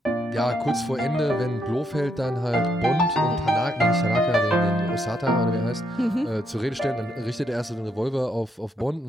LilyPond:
<<
  \new Staff \with { instrumentName = "Grand piano" } { \time 2/4 \key bes \major \tempo 4 = 89 << { d''8 ees''16 f''16 g''8 f''16 ees''16 | d''4. r8 | f''8 g''16 a''16 bes''8 g''8 | f''8 ees''16 d''16 c''4 |
bes'2~ | bes'2 | } \\ { <d' f'>2 | <d' g'>2 | <d' a'>4 <ees' g'>4 | <d' f'>4 <ees' f'>4 |
r2 | <d'' f''>2 | } >> }
  \new Staff \with { instrumentName = "Grand piano" } { \clef bass \time 2/4 \key bes \major bes,8 bes8 bes,8 bes8 | g8 g'8 g8 g'8 | f8 f'8 ees8 ees'8 | f8 f'8 f8 f'8 |
<bes, f>2~ | <bes, f>2 | }
>>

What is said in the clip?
ja, kurz vor Ende, wenn Blofeld dann halt Bond und Tanaka, nee, nicht Tanaka, den, den Osata oder wie er heißt, äh, zur Rede stellen, dann richtet er erst so den Revolver auf, auf Bond und